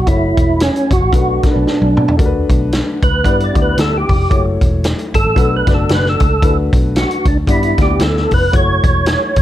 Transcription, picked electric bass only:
0, 0, Header, 1, 2, 480
1, 0, Start_track
1, 0, Tempo, 529101
1, 64, Time_signature, 4, 2, 24, 8
1, 8542, End_track
2, 0, Start_track
2, 0, Title_t, "Picked electric bass"
2, 0, Program_c, 0, 34
2, 59, Note_on_c, 0, 30, 106
2, 291, Note_off_c, 0, 30, 0
2, 338, Note_on_c, 0, 28, 83
2, 622, Note_off_c, 0, 28, 0
2, 822, Note_on_c, 0, 30, 82
2, 906, Note_off_c, 0, 30, 0
2, 926, Note_on_c, 0, 33, 74
2, 1009, Note_off_c, 0, 33, 0
2, 1019, Note_on_c, 0, 35, 106
2, 1252, Note_off_c, 0, 35, 0
2, 1415, Note_on_c, 0, 35, 86
2, 1494, Note_off_c, 0, 35, 0
2, 1648, Note_on_c, 0, 35, 83
2, 1762, Note_off_c, 0, 35, 0
2, 1796, Note_on_c, 0, 47, 100
2, 1958, Note_off_c, 0, 47, 0
2, 1986, Note_on_c, 0, 38, 93
2, 2217, Note_off_c, 0, 38, 0
2, 2263, Note_on_c, 0, 35, 86
2, 2546, Note_off_c, 0, 35, 0
2, 2746, Note_on_c, 0, 37, 76
2, 2829, Note_off_c, 0, 37, 0
2, 2850, Note_on_c, 0, 38, 81
2, 2932, Note_off_c, 0, 38, 0
2, 2940, Note_on_c, 0, 43, 88
2, 3173, Note_off_c, 0, 43, 0
2, 3223, Note_on_c, 0, 38, 92
2, 3391, Note_off_c, 0, 38, 0
2, 3425, Note_on_c, 0, 38, 82
2, 3656, Note_off_c, 0, 38, 0
2, 3711, Note_on_c, 0, 29, 100
2, 3876, Note_off_c, 0, 29, 0
2, 3909, Note_on_c, 0, 30, 108
2, 4139, Note_off_c, 0, 30, 0
2, 4188, Note_on_c, 0, 28, 84
2, 4469, Note_off_c, 0, 28, 0
2, 4663, Note_on_c, 0, 31, 78
2, 4748, Note_off_c, 0, 31, 0
2, 4762, Note_on_c, 0, 33, 74
2, 4848, Note_off_c, 0, 33, 0
2, 4864, Note_on_c, 0, 35, 95
2, 5095, Note_off_c, 0, 35, 0
2, 5143, Note_on_c, 0, 30, 91
2, 5311, Note_off_c, 0, 30, 0
2, 5350, Note_on_c, 0, 30, 95
2, 5579, Note_off_c, 0, 30, 0
2, 5632, Note_on_c, 0, 37, 90
2, 5796, Note_off_c, 0, 37, 0
2, 5827, Note_on_c, 0, 38, 110
2, 6057, Note_off_c, 0, 38, 0
2, 6104, Note_on_c, 0, 35, 102
2, 6387, Note_off_c, 0, 35, 0
2, 6581, Note_on_c, 0, 37, 89
2, 6667, Note_off_c, 0, 37, 0
2, 6674, Note_on_c, 0, 38, 82
2, 6763, Note_off_c, 0, 38, 0
2, 6779, Note_on_c, 0, 43, 101
2, 7013, Note_off_c, 0, 43, 0
2, 7058, Note_on_c, 0, 38, 94
2, 7228, Note_off_c, 0, 38, 0
2, 7251, Note_on_c, 0, 38, 92
2, 7488, Note_off_c, 0, 38, 0
2, 7542, Note_on_c, 0, 29, 105
2, 7710, Note_off_c, 0, 29, 0
2, 7738, Note_on_c, 0, 30, 110
2, 7972, Note_off_c, 0, 30, 0
2, 8017, Note_on_c, 0, 28, 100
2, 8302, Note_off_c, 0, 28, 0
2, 8495, Note_on_c, 0, 30, 88
2, 8542, Note_off_c, 0, 30, 0
2, 8542, End_track
0, 0, End_of_file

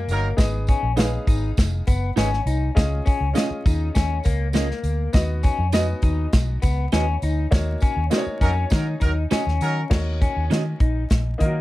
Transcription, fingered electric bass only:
0, 0, Header, 1, 3, 480
1, 0, Start_track
1, 0, Key_signature, -6, "minor"
1, 0, Tempo, 595238
1, 314, Time_signature, 4, 2, 24, 8
1, 9357, End_track
2, 0, Start_track
2, 0, Title_t, "Fingered electric bass"
2, 0, Program_c, 0, 33
2, 62, Note_on_c, 0, 31, 80
2, 248, Note_off_c, 0, 31, 0
2, 306, Note_on_c, 0, 32, 114
2, 581, Note_off_c, 0, 32, 0
2, 667, Note_on_c, 0, 34, 93
2, 942, Note_off_c, 0, 34, 0
2, 1027, Note_on_c, 0, 32, 89
2, 1211, Note_off_c, 0, 32, 0
2, 1273, Note_on_c, 0, 29, 84
2, 1454, Note_off_c, 0, 29, 0
2, 1511, Note_on_c, 0, 30, 79
2, 1694, Note_off_c, 0, 30, 0
2, 1746, Note_on_c, 0, 32, 81
2, 1930, Note_off_c, 0, 32, 0
2, 1981, Note_on_c, 0, 36, 88
2, 2167, Note_off_c, 0, 36, 0
2, 2230, Note_on_c, 0, 37, 108
2, 2413, Note_off_c, 0, 37, 0
2, 2585, Note_on_c, 0, 37, 105
2, 2679, Note_off_c, 0, 37, 0
2, 2949, Note_on_c, 0, 39, 85
2, 3132, Note_off_c, 0, 39, 0
2, 3190, Note_on_c, 0, 39, 96
2, 3373, Note_off_c, 0, 39, 0
2, 3433, Note_on_c, 0, 37, 96
2, 3796, Note_off_c, 0, 37, 0
2, 3897, Note_on_c, 0, 38, 80
2, 4084, Note_off_c, 0, 38, 0
2, 4143, Note_on_c, 0, 39, 109
2, 4418, Note_off_c, 0, 39, 0
2, 4503, Note_on_c, 0, 41, 95
2, 4778, Note_off_c, 0, 41, 0
2, 4859, Note_on_c, 0, 39, 81
2, 5045, Note_off_c, 0, 39, 0
2, 5109, Note_on_c, 0, 35, 101
2, 5292, Note_off_c, 0, 35, 0
2, 5348, Note_on_c, 0, 37, 90
2, 5530, Note_off_c, 0, 37, 0
2, 5584, Note_on_c, 0, 39, 110
2, 5768, Note_off_c, 0, 39, 0
2, 5825, Note_on_c, 0, 38, 92
2, 6009, Note_off_c, 0, 38, 0
2, 6062, Note_on_c, 0, 39, 111
2, 6247, Note_off_c, 0, 39, 0
2, 6423, Note_on_c, 0, 39, 105
2, 6517, Note_off_c, 0, 39, 0
2, 6783, Note_on_c, 0, 41, 88
2, 6968, Note_off_c, 0, 41, 0
2, 7030, Note_on_c, 0, 51, 93
2, 7212, Note_off_c, 0, 51, 0
2, 7269, Note_on_c, 0, 39, 87
2, 7452, Note_off_c, 0, 39, 0
2, 7633, Note_on_c, 0, 39, 83
2, 7723, Note_off_c, 0, 39, 0
2, 7751, Note_on_c, 0, 51, 90
2, 7933, Note_off_c, 0, 51, 0
2, 7991, Note_on_c, 0, 39, 98
2, 8264, Note_off_c, 0, 39, 0
2, 8357, Note_on_c, 0, 39, 84
2, 8447, Note_off_c, 0, 39, 0
2, 8471, Note_on_c, 0, 51, 85
2, 8654, Note_off_c, 0, 51, 0
2, 8713, Note_on_c, 0, 34, 85
2, 8895, Note_off_c, 0, 34, 0
2, 8958, Note_on_c, 0, 34, 84
2, 9139, Note_off_c, 0, 34, 0
2, 9200, Note_on_c, 0, 51, 94
2, 9357, Note_off_c, 0, 51, 0
2, 9357, End_track
3, 0, Start_track
3, 0, Title_t, "Muted fingered electric bass strokes"
3, 2826, Note_on_c, 9, 29, 48
3, 2907, Note_off_c, 9, 29, 0
3, 6665, Note_on_c, 9, 29, 41
3, 6746, Note_off_c, 9, 29, 0
3, 7513, Note_on_c, 9, 29, 48
3, 7593, Note_off_c, 9, 29, 0
3, 9357, End_track
0, 0, End_of_file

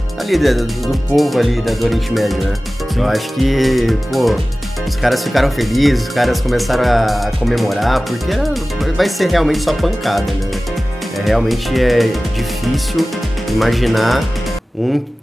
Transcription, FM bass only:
0, 0, Header, 1, 2, 480
1, 0, Start_track
1, 0, Key_signature, -4, "minor"
1, 0, Tempo, 491803
1, 1876, Time_signature, 4, 2, 24, 8
1, 14236, End_track
2, 0, Start_track
2, 0, Title_t, "FM bass"
2, 0, Program_c, 0, 39
2, 332, Note_on_c, 0, 36, 96
2, 399, Note_off_c, 0, 36, 0
2, 572, Note_on_c, 0, 27, 91
2, 1096, Note_off_c, 0, 27, 0
2, 1636, Note_on_c, 0, 29, 96
2, 1723, Note_off_c, 0, 29, 0
2, 1773, Note_on_c, 0, 29, 85
2, 1839, Note_off_c, 0, 29, 0
2, 1875, Note_on_c, 0, 29, 94
2, 1963, Note_off_c, 0, 29, 0
2, 2253, Note_on_c, 0, 36, 97
2, 2319, Note_off_c, 0, 36, 0
2, 2492, Note_on_c, 0, 27, 99
2, 2776, Note_off_c, 0, 27, 0
2, 3556, Note_on_c, 0, 27, 97
2, 3643, Note_off_c, 0, 27, 0
2, 3691, Note_on_c, 0, 27, 88
2, 3758, Note_off_c, 0, 27, 0
2, 3796, Note_on_c, 0, 29, 102
2, 3883, Note_off_c, 0, 29, 0
2, 4172, Note_on_c, 0, 36, 100
2, 4239, Note_off_c, 0, 36, 0
2, 4411, Note_on_c, 0, 27, 98
2, 4936, Note_off_c, 0, 27, 0
2, 5475, Note_on_c, 0, 29, 96
2, 5563, Note_off_c, 0, 29, 0
2, 5612, Note_on_c, 0, 29, 91
2, 5678, Note_off_c, 0, 29, 0
2, 5715, Note_on_c, 0, 29, 97
2, 5803, Note_off_c, 0, 29, 0
2, 6091, Note_on_c, 0, 36, 98
2, 6158, Note_off_c, 0, 36, 0
2, 6332, Note_on_c, 0, 27, 98
2, 6616, Note_off_c, 0, 27, 0
2, 6915, Note_on_c, 0, 27, 101
2, 7292, Note_on_c, 0, 31, 93
2, 7306, Note_off_c, 0, 27, 0
2, 7358, Note_off_c, 0, 31, 0
2, 7635, Note_on_c, 0, 29, 99
2, 7723, Note_off_c, 0, 29, 0
2, 8012, Note_on_c, 0, 36, 99
2, 8078, Note_off_c, 0, 36, 0
2, 8252, Note_on_c, 0, 27, 94
2, 8776, Note_off_c, 0, 27, 0
2, 9315, Note_on_c, 0, 29, 95
2, 9403, Note_off_c, 0, 29, 0
2, 9452, Note_on_c, 0, 29, 83
2, 9519, Note_off_c, 0, 29, 0
2, 9555, Note_on_c, 0, 29, 97
2, 9643, Note_off_c, 0, 29, 0
2, 9931, Note_on_c, 0, 36, 96
2, 9998, Note_off_c, 0, 36, 0
2, 10172, Note_on_c, 0, 27, 100
2, 10456, Note_off_c, 0, 27, 0
2, 11236, Note_on_c, 0, 27, 94
2, 11323, Note_off_c, 0, 27, 0
2, 11371, Note_on_c, 0, 27, 89
2, 11438, Note_off_c, 0, 27, 0
2, 11475, Note_on_c, 0, 29, 103
2, 11563, Note_off_c, 0, 29, 0
2, 11852, Note_on_c, 0, 36, 100
2, 11918, Note_off_c, 0, 36, 0
2, 12090, Note_on_c, 0, 27, 95
2, 12615, Note_off_c, 0, 27, 0
2, 13154, Note_on_c, 0, 29, 94
2, 13242, Note_off_c, 0, 29, 0
2, 13291, Note_on_c, 0, 29, 89
2, 13358, Note_off_c, 0, 29, 0
2, 13395, Note_on_c, 0, 29, 102
2, 13483, Note_off_c, 0, 29, 0
2, 13770, Note_on_c, 0, 36, 98
2, 13838, Note_off_c, 0, 36, 0
2, 14011, Note_on_c, 0, 27, 98
2, 14236, Note_off_c, 0, 27, 0
2, 14236, End_track
0, 0, End_of_file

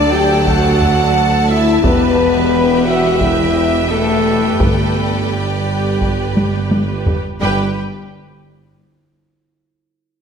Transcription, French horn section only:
0, 0, Header, 1, 2, 480
1, 0, Start_track
1, 0, Key_signature, 1, "major"
1, 0, Tempo, 686499
1, 1281, Time_signature, 4, 2, 24, 8
1, 2726, Tempo, 703400
1, 5126, Tempo, 690449
1, 7069, End_track
2, 0, Start_track
2, 0, Title_t, "French horn section"
2, 0, Program_c, 0, 60
2, 0, Note_on_c, 0, 62, 103
2, 75, Note_off_c, 0, 62, 0
2, 89, Note_on_c, 0, 67, 96
2, 319, Note_on_c, 0, 66, 91
2, 326, Note_off_c, 0, 67, 0
2, 925, Note_off_c, 0, 66, 0
2, 1043, Note_on_c, 0, 64, 98
2, 1276, Note_on_c, 0, 59, 89
2, 1277, Note_off_c, 0, 64, 0
2, 1995, Note_on_c, 0, 66, 82
2, 1999, Note_off_c, 0, 59, 0
2, 2235, Note_on_c, 0, 64, 71
2, 2239, Note_off_c, 0, 66, 0
2, 2722, Note_off_c, 0, 64, 0
2, 2723, Note_on_c, 0, 57, 78
2, 3193, Note_off_c, 0, 57, 0
2, 3201, Note_on_c, 0, 57, 58
2, 3676, Note_off_c, 0, 57, 0
2, 3688, Note_on_c, 0, 55, 50
2, 4647, Note_off_c, 0, 55, 0
2, 5116, Note_on_c, 0, 55, 71
2, 5332, Note_off_c, 0, 55, 0
2, 7069, End_track
0, 0, End_of_file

